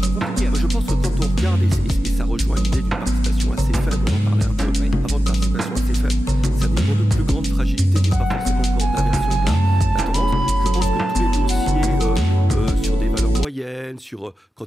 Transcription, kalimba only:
X:1
M:4/4
L:1/16
Q:"Swing 16ths" 1/4=89
K:F#m
V:1 name="Kalimba" clef=bass
F, z B,3 C,2 F, A, z2 C z3 F, | F, z B,3 C,2 F, G, z2 C z3 F, | F, z B,3 C,2 F, G, z2 C z3 F, | F, z B,3 C,2 F, A, z2 C z3 F, |
F, z B,3 C,2 F, A, z2 C z3 F, |]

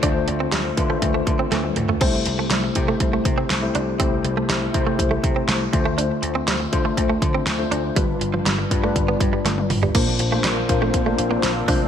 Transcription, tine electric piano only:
X:1
M:4/4
L:1/16
Q:1/4=121
K:C
V:1 name="Tine electric piano"
[A,DFc]4- [A,DFc] z [A,DFB] [A,DFc]6 z3 | [A,DEGc]4- [A,DEGc] z [A,EGc]6 z [A,EGc]2 z | [A,EGc]4- [A,EGc] z [A,EGc] [A,EGc]6 z [A,DFc]2- | [A,DFc]4 z2 [A,DFc]6 z [A,DFc]2 z |
[G,DFB]4- [G,DFB] z [G,DFB] [G,DFB]6 z3 | [_B,DFc]2 z [B,DFc]2 z [B,DFc]2 z [B,DFc]2 [B,DFc]2 z [_A,=A,DFc]2 |]
V:2 name="Tine electric piano" clef=bass
D,4 z12 | C,6 z8 z2 | C,6 z8 D,2- | D,4 z12 |
G,,6 z8 z2 | _B,,6 z8 z2 |]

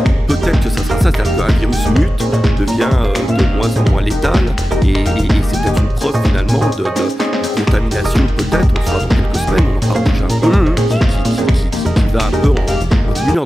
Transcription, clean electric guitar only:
X:1
M:4/4
L:1/16
Q:"Swing 16ths" 1/4=126
K:Fm
V:1 name="Clean electric guitar"
[GABe]2 z [GABe]2 z2 [GABf] z [GABe] z2 [GABe]2 z2 | [Acde]2 z [Acde]2 z2 [Acde] z [Acdf] z2 [Acde]2 z2 | [GABe]2 z [GABc]2 z2 [GABe] z [GABe] z2 [GABe]2 z2 | [Acde]2 z [Acde]2 z2 [Acde] z [Acde] z2 [Acde]2 z2 |
[GABe]2 z [GABe]2 z2 [GABe] z [GABe] z2 [GABe]2 z2 | [Acde]2 z [Acdf]2 z2 [Acde] z [Acde] z2 [Acde]2 z2 | [GABe]2 z [GABe]2 z2 [GABe] z [GABe] z2 [GABe]2 z2 |]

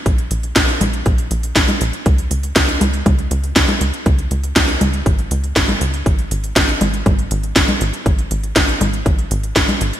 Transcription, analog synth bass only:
X:1
M:4/4
L:1/8
Q:1/4=120
K:Db
V:1 name="Analog synth bass" clef=bass
B,,, B,,, B,,, B,,, B,,, B,,, B,,, B,,, | D,, D,, D,, D,, D,, D,, D,, D,, | D,, D,, D,, D,, A,,, D,, A,,, D,, | A,,, A,,, A,,, A,,, A,,, A,,, A,,, A,,, |
A,,, A,,, A,,, A,,, A,,, A,,, A,,, A,,, |]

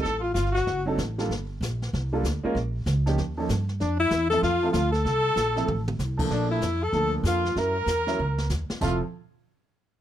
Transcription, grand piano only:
X:1
M:4/4
L:1/8
Q:"Swing" 1/4=192
K:F
V:1 name="Grand piano"
z4 z [^F,CD_EA] z [G,B,D=FA] | z4 z [G,B,DFA] z [_A,B,_DFB] | z3 [F,B,_D_EG] z [F,B,DEA] z2 | z3 [F,A,CEA] z [F,A,CEA] z2 |
z3 [F,A,CEA] z3 [F,A,B,DA]- | [F,A,B,DA]2 z2 [F,B,DA]3 z | [_G,_D_FB] z2 [G,DFB] z4 | [F,CEA] z6 z |]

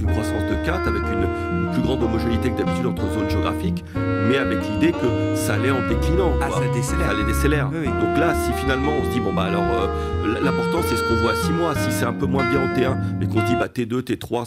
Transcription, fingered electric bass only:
X:1
M:6/8
L:1/16
Q:3/8=62
K:Fm
V:1 name="Fingered electric bass" clef=bass
F,,2 z E,, z E,, z F,,2 F,2 E,,- | E,,2 F,, z F,2 F,, z F,,2 F, z | A,,2 z _G,, z G,, z A,,2 A,,2 G,, | D,,2 D,, z D,2 D,, z D,,2 D, z |
F,,2 z E,, z E,, z F,,2 F,2 E,,- | E,,2 F,, z F,2 F,, z F,,2 F, z | A,,2 z _G,, z G,, z A,,2 A,,2 E,, |]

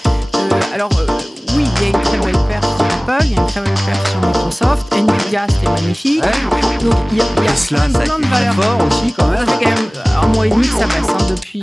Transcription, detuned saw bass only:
X:1
M:4/4
L:1/16
Q:"Swing 16ths" 1/4=105
K:Gm
V:1 name="Detuned saw bass" clef=bass
z8 z2 B,,,3 z3 | G,,,3 z F,,, z4 G,,6 z | z6 G,,3 z6 G,,, | G,,,3 z F,,, z4 G,,6 z |
z6 G,,3 z6 z |]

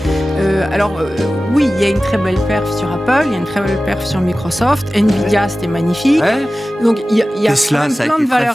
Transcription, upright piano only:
X:1
M:6/8
L:1/16
Q:3/8=45
K:Ab
V:1 name="Upright piano"
[DEGB]4- [DEGB] z [DEGc]4- [DEGc] z | [CEAc]4- [CEAc] z [CEAde]4- [CEAde] z | [CEAc]12 |]
V:2 name="Upright piano" clef=bass
E,6 z6 | A,,6 z6 | A,,,12 |]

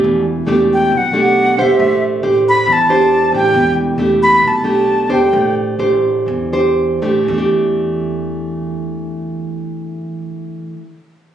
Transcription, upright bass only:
X:1
M:4/4
L:1/8
Q:1/4=130
K:Em
V:1 name="Upright bass" clef=bass
E,,,2 E,,,2 B,,,3 E,,, | A,,,2 A,,,2 E,,3 A,,, | E,,,2 E,,,2 B,,,3 E,,, | A,,,2 A,,,2 E,,3 A,,, |
E,,8- | E,,8 |]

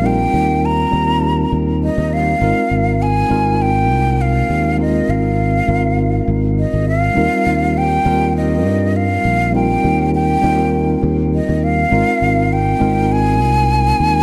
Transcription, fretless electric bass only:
X:1
M:4/4
L:1/16
Q:"Swing 16ths" 1/4=101
K:Eb
V:1 name="Fretless electric bass" clef=bass
B,,, z E,,3 z E,,3 z E,,2 z E,,2 z | A,,, z A,,,3 z A,,,4 C,,3 z E,,2- | E,, z A,,,3 z A,,,3 z A,,,2 z A,,,2 z | E,, z E,,3 z E,,4 G,,3 z B,,,2- |
B,,, z E,,3 z E,,3 z E,,2 z E,,2 z | A,,, z A,,,3 z A,,,4 C,,3 z E,,2 |]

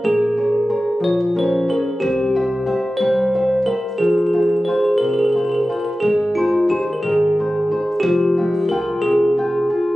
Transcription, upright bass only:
X:1
M:6/8
L:1/8
Q:3/8=60
K:Fm
V:1 name="Upright bass" clef=bass
B,,,3 B,,,3 | C,,3 C,,3 | z6 | [K:Ab] A,,,2 E,, A,,,3 |
F,,,2 C,, F,,,3 |]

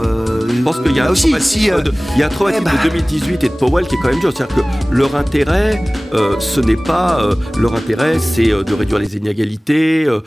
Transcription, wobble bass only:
X:1
M:4/4
L:1/16
Q:"Swing 16ths" 1/4=132
K:Bmix
V:1 name="Wobble bass" clef=bass
z2 C,, z4 C,,3 z4 z G,,, | C,,2 C,, z4 C,,3 C,,4 z2 | z2 B,,, z4 B,,,3 z3 F,,, =D,, B,,, | B,,,2 B,,, z4 B,,,3 B,,,6 |
z2 B,,, z4 E,,3 z6 |]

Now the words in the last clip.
Je pense qu'il y a un de, il y a un traumatisme eh de 2018 bah et de Powell qui est quand même dur. C'est-à-dire que leur intérêt, euh, ce n'est pas euh, leur intérêt, c'est euh, de réduire les inégalités,